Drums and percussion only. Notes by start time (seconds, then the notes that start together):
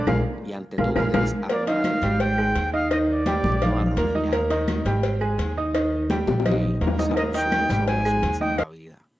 0.07 low bongo, high conga, claves
0.78 low bongo, high conga, claves
0.96 low bongo, high conga, claves
1.14 low bongo, high conga, claves
1.49 cowbell, high conga, claves
1.67 cowbell, high conga
1.84 cowbell, high conga, claves
2.02 cowbell, high conga
2.20 cowbell, high conga
2.38 high conga, claves
2.55 cowbell, high conga
2.91 cowbell, high conga, claves
3.08 high conga
3.26 cowbell, high conga
3.44 high conga
3.62 cowbell, high conga, low conga, claves
3.80 high conga, low conga
3.96 cowbell, high conga
4.15 high conga
4.32 cowbell, high conga, claves
4.50 cowbell, high conga
4.68 cowbell, high conga, claves
4.86 cowbell, high conga
5.04 cowbell, high conga
5.21 high conga, claves
5.39 cowbell, high conga
5.74 cowbell, high conga, claves
5.92 high conga
6.10 cowbell, high conga
6.27 high bongo, high conga
6.40 high bongo
6.45 cowbell, high conga, low conga, claves
6.51 high bongo
6.63 high conga, low conga
6.81 cowbell, high conga
6.87 low bongo
6.99 low bongo, high conga
7.11 low bongo
7.16 cowbell, high conga, claves
7.34 cowbell, high conga
7.52 cowbell, high conga, claves
7.70 cowbell, high conga
7.88 cowbell, high conga
8.05 high conga, claves
8.23 cowbell, high conga
8.41 high conga
8.58 cowbell, high conga, claves